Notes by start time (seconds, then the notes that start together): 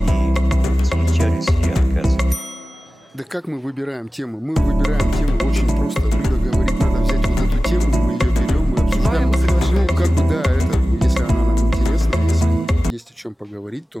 0.07 C2 E3 G3 C4 E4, kick, low conga, shaker
0.36 cross-stick, low bongo, shaker
0.51 E3 G3 C4 E4, kick, cross-stick, shaker
0.64 high bongo, low conga, shaker
0.79 low bongo
0.91 E2 E3 G3 C4 E4, cross-stick, shaker
1.07 high bongo, shaker
1.19 E3 G3 C4 E4, low conga, shaker
1.47 E2, kick, cross-stick, high bongo, shaker
1.63 E3 G3 C4 E4, low bongo, shaker
1.76 C2, kick, high bongo, shaker
2.04 C2 E3 G3 C4 E4, kick, shaker
2.19 cross-stick, shaker
4.56 D1 F#3 A3 D4 E4, kick, low conga, shaker
4.84 cross-stick, low bongo, shaker
5.00 F#3 A3 D4 E4, kick, cross-stick, shaker
5.13 high bongo, low conga, shaker
5.28 low bongo
5.40 A1 F#3 A3 D4 E4, cross-stick, shaker
5.56 high bongo, shaker
5.68 F#3 A3 D4 E4, low conga, shaker
5.96 A1, kick, cross-stick, high bongo, shaker
6.12 F#3 A3 D4 E4, low bongo, shaker
6.24 D1, kick, high bongo, shaker
6.52 D1 F#3 A3 D4 E4, kick, shaker
6.68 cross-stick, shaker
6.80 D1 F#3 A3 D4 E4, kick, low conga, shaker
7.08 cross-stick, low bongo, shaker
7.24 F#3 A3 D4 E4, kick, cross-stick, shaker
7.37 high bongo, low conga, shaker
7.52 low bongo
7.64 A1 F#3 A3 D4 E4, cross-stick, shaker
7.80 high bongo, shaker
7.92 F#3 A3 D4 E4, low conga, shaker
8.20 A1, kick, cross-stick, high bongo, shaker
8.36 F#3 A3 D4 E4, low bongo, shaker
8.49 D1, kick, high bongo, shaker
8.77 D1 F#3 A3 D4 E4, kick, shaker
8.92 cross-stick, shaker
9.05 C2 E3 G3 C4 E4, kick, low conga, shaker
9.33 cross-stick, low bongo, shaker
9.48 E3 G3 C4 E4, kick, cross-stick, shaker
9.61 high bongo, low conga, shaker
9.76 low bongo
9.89 E2 E3 G3 C4 E4, cross-stick, shaker
10.04 high bongo, shaker
10.17 E3 G3 C4 E4, low conga, shaker
10.44 E2, kick, cross-stick, high bongo, shaker
10.60 E3 G3 C4 E4, low bongo, shaker
10.73 C2, kick, high bongo, shaker
11.01 C2 E3 G3 C4 E4, kick, shaker
11.16 cross-stick, shaker
11.29 A1 E3 A3 B3 E4, kick, low conga, shaker
11.57 low bongo, shaker
11.72 E3 A3 B3 E4, kick, cross-stick, shaker
11.86 high bongo, low conga, shaker
12.01 low bongo
12.13 E2 E3 A3 B3 E4, cross-stick, shaker
12.29 high bongo, shaker
12.41 E3 A3 B3 E4, low conga, shaker
12.69 E2, kick, cross-stick, high bongo, shaker
12.84 A1 E3 A3 B3 E4, low bongo, shaker